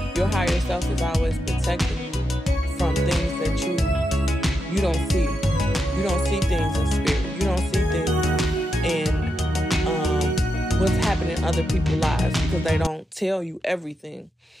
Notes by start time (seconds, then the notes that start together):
Already playing: B3 C#4 D#4 D#5 D#6
0.00 B3
0.16 F#1 B4, closed hi-hat, mid tom
0.32 F#1 B3, closed hi-hat
0.49 B1 B3, kick, snare, clap, closed hi-hat
0.65 B3
0.82 B1 B3, closed hi-hat
0.98 F#4, closed hi-hat
1.15 F#1 B3, kick, closed hi-hat
1.31 D#4, mid tom
1.48 B1 B3, closed hi-hat
1.64 B4, closed hi-hat
1.80 F#1 B3, kick, snare, clap, closed hi-hat
1.97 B3
2.13 B1 B4, closed hi-hat
2.30 B4, closed hi-hat
2.46 C#2 C#3 G#3 C#4 E4 C#5 C#6, kick, closed hi-hat
2.63 C#4
2.79 C#2 C#3 B4 C#5 B5, closed hi-hat
2.96 C#2 G#3 C#4, closed hi-hat
3.12 C#2 E3 C#4 C#5 C#6, kick, snare, clap, closed hi-hat
3.29 C#4
3.45 G#1 C#4 G#4, closed hi-hat
3.62 C#3 G#4, closed hi-hat
3.78 C#2 C#4 E4 E5 E6, kick, closed hi-hat, mid tom
3.95 C#4 E4
4.11 C#2 C#3 C#5 E5 E6, closed hi-hat
4.28 G#3 C#4, closed hi-hat
4.44 C#2 E3 C#4, kick, snare, clap, closed hi-hat
4.61 E3 C#4
4.77 C#2 E4 G#4, closed hi-hat
4.94 C#3 G#4, closed hi-hat
5.10 G#1 C#3 C#4 C#5 C#6, kick, closed hi-hat
5.27 C#4
5.43 G#1 C#3 B4 C#5 B5, closed hi-hat, mid tom
5.60 G#1 G#3 C#4, closed hi-hat
5.76 C#2 E3 C#4 C#6, kick, snare, clap, closed hi-hat
5.93 C#4
6.09 C#2 C#4 G#4, closed hi-hat
6.26 C#3 G#4, closed hi-hat
6.42 G#1 C#4 E4 G#5 G#6, kick, closed hi-hat
6.58 C#4 E4, mid tom
6.75 C#2 C#3 C#5 G#5 G#6, closed hi-hat
6.91 G#3 C#4, closed hi-hat
7.08 G#1 E3 C#4, kick, snare, clap, closed hi-hat
7.24 E3 C#4
7.41 C#2 E4 G#4, closed hi-hat
7.57 C#3 G#4, closed hi-hat
7.74 D#2 A#2 F#3 A#3 D#4 G#4 G#5, kick, closed hi-hat
7.90 A#3 D#4
8.07 D#2 A#2 F#4 D#5 F#5, closed hi-hat
8.23 D#2 F#3 D#4, closed hi-hat
8.40 D#2 D#3 D#4, kick, snare, clap, closed hi-hat
8.56 A#3 D#4
8.73 A#1 D#4 F#4 G#4 G#5, closed hi-hat
8.89 A#2 A#4, closed hi-hat
9.06 D#2 D#4 F#4 F#5, kick, closed hi-hat, mid tom
9.22 A#3 F#4
9.39 D#2 A#2 D#5, closed hi-hat
9.55 F#3 D#4, closed hi-hat
9.72 D#2 D#3 D#4, kick, snare, clap, closed hi-hat
9.88 D#3 D#4
10.05 D#2 D#4 A#4, closed hi-hat
10.21 A#2 A#4, closed hi-hat
10.38 A#1 A#2 D#4, kick, closed hi-hat
10.54 A#3 D#4
10.71 A#1 A#2 D#5, closed hi-hat, mid tom
10.87 A#1 F#3 D#4, snare, closed hi-hat
11.04 D#2 D#3 D#4, kick, snare, clap, closed hi-hat
11.20 A#3 D#4
11.36 D#2 D#4 F#4, closed hi-hat
11.53 A#2 A#4, closed hi-hat
11.69 D#2 D#4, kick, closed hi-hat, high tom
11.86 A#3 F#4, snare, mid tom
12.02 A#1 A#2 D#5, snare, closed hi-hat
12.19 F#3 D#4, closed hi-hat, mid tom
12.35 D#2 D#3 D#4, kick, snare, clap, closed hi-hat
12.52 D#3 D#4
12.68 D#2 D#4 A#4, closed hi-hat, mid tom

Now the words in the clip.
Your higher self is always protecting you from things that you you don't see. You don't see things in spirit. You don't see things in um what's happening in other people's lives because they don't tell you everything.